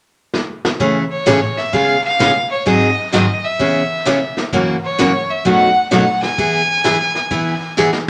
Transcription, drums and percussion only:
0.34 snare
0.65 snare
0.80 brush sweep, kick
1.27 snare, hi-hat pedal
1.57 snare
1.73 brush sweep, kick
2.20 snare, hi-hat pedal
2.67 brush sweep, kick
3.14 snare, hi-hat pedal
3.60 brush sweep, kick
4.07 snare, hi-hat pedal
4.37 snare
4.52 brush sweep, kick
4.99 snare, hi-hat pedal
5.45 brush sweep, kick
5.92 snare, hi-hat pedal
6.23 snare
6.38 brush sweep, kick
6.84 snare, hi-hat pedal
7.15 snare
7.31 brush sweep, kick
7.78 snare, hi-hat pedal
7.93 snare

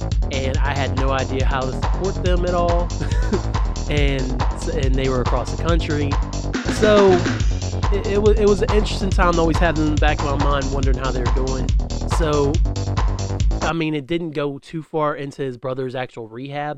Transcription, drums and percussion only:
0.01 closed hi-hat
0.12 kick, closed hi-hat
0.22 closed hi-hat
0.33 open hi-hat
0.44 closed hi-hat
0.54 kick, closed hi-hat
0.65 closed hi-hat
0.76 open hi-hat
0.87 closed hi-hat
0.97 kick, clap, closed hi-hat
1.08 closed hi-hat
1.19 open hi-hat
1.29 closed hi-hat
1.40 kick, closed hi-hat
1.51 closed hi-hat
1.62 open hi-hat
1.72 closed hi-hat
1.83 kick, clap, closed hi-hat
1.94 closed hi-hat
2.04 open hi-hat
2.15 closed hi-hat
2.26 kick, closed hi-hat
2.37 closed hi-hat
2.47 open hi-hat
2.58 closed hi-hat
2.69 kick, clap, closed hi-hat
2.79 closed hi-hat
2.90 open hi-hat
3.01 closed hi-hat
3.12 kick, closed hi-hat
3.22 open hi-hat
3.33 clap, open hi-hat
3.44 closed hi-hat
3.54 kick, clap, closed hi-hat
3.65 closed hi-hat
3.76 open hi-hat
3.87 closed hi-hat
3.97 kick, closed hi-hat
4.08 closed hi-hat
4.19 open hi-hat
4.29 closed hi-hat
4.40 kick, clap, closed hi-hat
4.51 closed hi-hat
4.62 open hi-hat
4.72 closed hi-hat
4.83 kick, closed hi-hat
4.94 closed hi-hat
5.04 open hi-hat
5.15 closed hi-hat
5.26 kick, clap, closed hi-hat
5.37 closed hi-hat
5.47 open hi-hat
5.58 closed hi-hat
5.69 kick, closed hi-hat
5.79 closed hi-hat
5.90 open hi-hat
6.01 closed hi-hat
6.12 kick, clap, closed hi-hat
6.22 closed hi-hat
6.33 open hi-hat
6.44 closed hi-hat
6.54 snare, closed hi-hat
6.65 snare, open hi-hat
6.76 open hi-hat
6.83 snare, closed hi-hat
6.97 snare, clap, closed hi-hat
7.08 snare, closed hi-hat
7.19 open hi-hat
7.26 snare, closed hi-hat
7.40 kick, closed hi-hat, crash
7.51 closed hi-hat
7.62 open hi-hat
7.72 closed hi-hat
7.83 kick, clap, closed hi-hat
7.94 closed hi-hat
8.04 open hi-hat
8.15 closed hi-hat
8.26 kick, closed hi-hat
8.37 closed hi-hat
8.47 open hi-hat
8.58 closed hi-hat
8.69 kick, clap, closed hi-hat
8.79 closed hi-hat
8.90 open hi-hat
9.01 closed hi-hat
9.12 kick, closed hi-hat
9.22 closed hi-hat
9.33 open hi-hat
9.44 closed hi-hat
9.54 kick, clap, closed hi-hat
9.65 closed hi-hat
9.76 open hi-hat
9.87 closed hi-hat
9.97 kick, closed hi-hat
10.08 open hi-hat
10.19 clap, open hi-hat
10.29 closed hi-hat
10.40 kick, clap, closed hi-hat
10.51 closed hi-hat
10.62 open hi-hat
10.72 closed hi-hat
10.83 kick, closed hi-hat
10.94 closed hi-hat
11.04 open hi-hat
11.15 closed hi-hat
11.26 kick, clap, closed hi-hat
11.37 closed hi-hat
11.47 open hi-hat
11.58 closed hi-hat
11.69 kick, closed hi-hat
11.79 closed hi-hat
11.90 open hi-hat
12.01 closed hi-hat
12.12 kick, clap, closed hi-hat
12.22 closed hi-hat
12.33 open hi-hat
12.44 closed hi-hat
12.54 kick, closed hi-hat
12.65 closed hi-hat
12.76 open hi-hat
12.87 closed hi-hat
12.97 kick, clap, closed hi-hat
13.08 closed hi-hat
13.19 open hi-hat
13.29 closed hi-hat
13.40 kick, closed hi-hat
13.51 open hi-hat
13.62 clap, open hi-hat

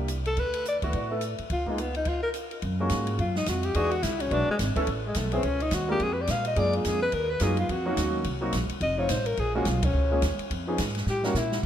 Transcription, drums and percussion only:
0.08 hi-hat pedal, ride
0.25 ride
0.37 kick, ride
0.53 ride
0.65 hi-hat pedal
0.82 kick, ride
0.93 kick, ride
1.21 hi-hat pedal, ride
1.38 ride
1.50 kick, ride
1.67 kick
1.78 hi-hat pedal, ride
1.95 ride
2.05 kick, crash, ride
2.34 hi-hat pedal, ride
2.51 ride
2.62 kick, ride
2.89 kick, snare, hi-hat pedal, ride
3.07 ride
3.19 kick, ride
3.36 snare
3.46 kick, snare, hi-hat pedal, ride
3.63 ride
3.74 kick, ride
3.91 ride
4.03 kick, snare, hi-hat pedal, ride
4.20 ride
4.31 kick, ride
4.59 kick, snare, hi-hat pedal, ride
4.76 kick, ride
4.87 kick, ride
5.14 kick, snare, hi-hat pedal, ride
5.32 ride
5.43 kick, ride
5.60 ride
5.71 kick, snare, hi-hat pedal, ride
6.00 kick, ride
6.27 kick, snare, hi-hat pedal, ride
6.45 ride
6.56 kick, ride
6.73 ride
6.84 kick, snare, hi-hat pedal, ride
7.12 kick, ride
7.40 kick, snare, hi-hat pedal, ride
7.57 ride
7.69 kick, ride
7.97 kick, snare, hi-hat pedal, ride
8.24 kick, ride
8.53 kick, snare, hi-hat pedal, ride
8.69 ride
8.81 kick, ride
9.09 kick, snare, hi-hat pedal, ride
9.26 ride
9.37 kick, ride
9.65 kick, snare, hi-hat pedal, ride
9.83 kick, ride
10.22 kick, snare, hi-hat pedal, ride
10.39 ride
10.51 kick, ride
10.78 kick, snare, hi-hat pedal, ride
10.88 snare
10.95 snare, ride
11.07 snare
11.23 snare
11.35 snare, hi-hat pedal
11.52 snare

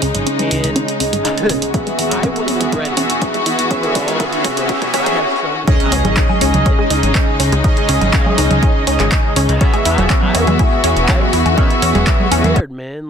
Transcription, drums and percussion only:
0.02 open hi-hat
0.15 closed hi-hat, low conga
0.27 closed hi-hat
0.39 closed hi-hat
0.51 open hi-hat
0.64 closed hi-hat
0.76 closed hi-hat
0.88 closed hi-hat
1.00 open hi-hat
1.13 closed hi-hat
1.25 closed hi-hat
1.38 closed hi-hat
1.49 open hi-hat
1.62 closed hi-hat
1.74 kick, closed hi-hat
1.87 closed hi-hat
1.99 open hi-hat
2.11 closed hi-hat, low conga
2.23 kick, closed hi-hat
2.36 closed hi-hat
2.48 open hi-hat, low conga
2.61 closed hi-hat
2.72 kick, closed hi-hat
2.85 closed hi-hat
2.97 open hi-hat
3.10 closed hi-hat
3.22 kick, closed hi-hat
3.34 closed hi-hat
3.46 open hi-hat
3.59 closed hi-hat
3.71 kick, closed hi-hat
3.83 closed hi-hat
3.95 kick, open hi-hat
4.08 closed hi-hat, low conga
4.20 kick, closed hi-hat
4.33 closed hi-hat
4.45 kick, open hi-hat
4.57 closed hi-hat
4.69 kick, closed hi-hat
4.82 kick, closed hi-hat
4.94 kick, open hi-hat
5.06 kick, closed hi-hat
5.68 kick, closed hi-hat
5.80 closed hi-hat
5.92 open hi-hat
6.05 closed hi-hat, low conga
6.17 kick, clap, closed hi-hat
6.29 low conga, low woodblock
6.41 open hi-hat
6.54 closed hi-hat, low conga
6.66 kick, closed hi-hat
6.90 open hi-hat
7.03 closed hi-hat
7.15 kick, clap, closed hi-hat, low woodblock
7.40 open hi-hat
7.52 closed hi-hat
7.64 kick, closed hi-hat
7.77 closed hi-hat
7.89 open hi-hat
8.01 closed hi-hat, low conga, low woodblock
8.13 kick, clap, closed hi-hat
8.26 low conga
8.38 open hi-hat
8.51 closed hi-hat, low conga
8.63 kick, closed hi-hat
8.87 open hi-hat, low woodblock
9.00 clap, closed hi-hat
9.12 kick, clap, closed hi-hat
9.36 open hi-hat
9.49 closed hi-hat
9.61 kick, closed hi-hat
9.74 closed hi-hat, low woodblock
9.85 open hi-hat
9.98 closed hi-hat, low conga
10.10 kick, clap, closed hi-hat
10.23 low conga
10.35 open hi-hat
10.47 closed hi-hat, low conga
10.59 kick, closed hi-hat, low woodblock
10.84 open hi-hat
10.97 closed hi-hat
11.09 kick, clap, closed hi-hat
11.33 open hi-hat
11.46 closed hi-hat, low woodblock
11.58 kick, closed hi-hat
11.70 closed hi-hat
11.82 open hi-hat
11.95 closed hi-hat, low conga
12.07 kick, clap, closed hi-hat
12.20 low conga
12.32 open hi-hat, low woodblock
12.44 closed hi-hat, low conga
12.56 kick, closed hi-hat

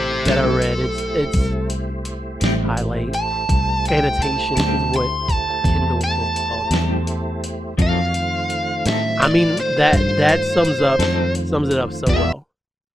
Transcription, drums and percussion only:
0.25 snare, closed hi-hat
0.62 closed hi-hat
0.98 closed hi-hat
1.33 kick, closed hi-hat
1.70 closed hi-hat
2.05 closed hi-hat
2.41 snare, closed hi-hat
2.77 closed hi-hat
3.13 closed hi-hat
3.49 kick, closed hi-hat
3.85 closed hi-hat
4.22 closed hi-hat
4.57 snare, closed hi-hat
4.93 closed hi-hat
5.28 kick, closed hi-hat
5.64 kick, closed hi-hat
6.01 closed hi-hat
6.36 closed hi-hat
6.71 snare, closed hi-hat
7.07 closed hi-hat
7.44 closed hi-hat
7.79 kick, closed hi-hat
8.14 closed hi-hat
8.50 closed hi-hat
8.86 snare, closed hi-hat
9.22 closed hi-hat
9.57 closed hi-hat
9.93 kick, closed hi-hat
10.29 closed hi-hat
10.65 closed hi-hat
11.00 snare, closed hi-hat
11.35 closed hi-hat
11.71 closed hi-hat
12.07 kick, closed hi-hat

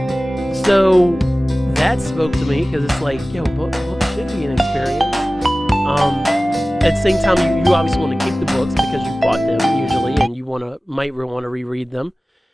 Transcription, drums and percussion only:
0.09 tambourine
0.37 tambourine
0.65 clap, tambourine
0.92 tambourine
1.21 kick, tambourine
1.48 tambourine
1.77 clap, tambourine
2.05 tambourine
2.33 kick, crash, tambourine
2.62 tambourine
2.90 kick, clap, tambourine
3.19 tambourine
3.46 kick
3.74 clap, tambourine
4.01 kick, clap, tambourine
4.28 tambourine
4.58 kick, crash, tambourine
4.86 tambourine
5.13 clap, tambourine
5.41 tambourine
5.69 kick, tambourine
5.97 clap, tambourine
6.25 clap, tambourine
6.52 tambourine
6.54 tambourine
6.81 kick, tambourine
7.09 tambourine
7.37 clap, tambourine
7.65 tambourine
7.93 kick
8.21 clap, tambourine
8.48 clap, tambourine
8.77 kick, tambourine
9.04 tambourine
9.32 tambourine
9.60 clap, tambourine
9.88 tambourine
9.91 tambourine
10.17 kick, tambourine

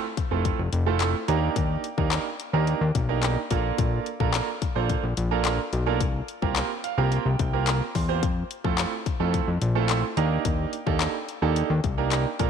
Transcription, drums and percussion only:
0.17 kick, closed hi-hat
0.45 kick, closed hi-hat
0.73 closed hi-hat
1.00 clap, closed hi-hat
1.28 closed hi-hat
1.56 kick, closed hi-hat
1.84 closed hi-hat
1.98 kick
2.12 clap, closed hi-hat
2.40 closed hi-hat
2.67 closed hi-hat
2.95 kick, closed hi-hat
3.23 clap, closed hi-hat
3.51 kick, closed hi-hat
3.78 kick, closed hi-hat
4.06 closed hi-hat
4.20 kick
4.34 clap, closed hi-hat
4.62 kick, closed hi-hat
4.90 kick, closed hi-hat
5.17 closed hi-hat
5.45 clap, closed hi-hat
5.73 closed hi-hat
6.01 kick, closed hi-hat
6.28 closed hi-hat
6.42 kick
6.56 clap, closed hi-hat
6.84 closed hi-hat
7.12 closed hi-hat
7.39 kick, closed hi-hat
7.67 clap, closed hi-hat
7.95 kick, open hi-hat
8.23 kick, closed hi-hat
8.51 closed hi-hat
8.65 kick
8.78 clap, closed hi-hat
9.06 kick, closed hi-hat
9.34 kick, closed hi-hat
9.62 closed hi-hat
9.89 clap, closed hi-hat
10.17 closed hi-hat
10.45 kick, closed hi-hat
10.73 closed hi-hat
10.87 kick
11.01 clap, closed hi-hat
11.29 closed hi-hat
11.56 closed hi-hat
11.84 kick, closed hi-hat
12.11 clap, closed hi-hat
12.39 kick, closed hi-hat

